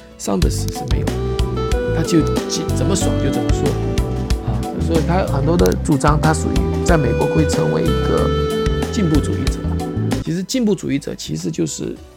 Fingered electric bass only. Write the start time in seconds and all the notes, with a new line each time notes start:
0.42 G1
0.91 G1
1.07 B1
1.39 B1
1.88 A1
2.19 B1
2.68 F#1
3.01 G1
3.50 G1
3.65 A1
3.98 B1
4.47 B1
4.79 E2
4.95 C#2
5.27 A#1
5.59 C2
6.08 C2
6.24 E2
6.56 E2
7.04 D2
7.37 E2
7.86 C2
8.18 D2
8.66 D2
8.82 E2
9.15 F#2
9.64 E2
9.96 A2
10.12 A1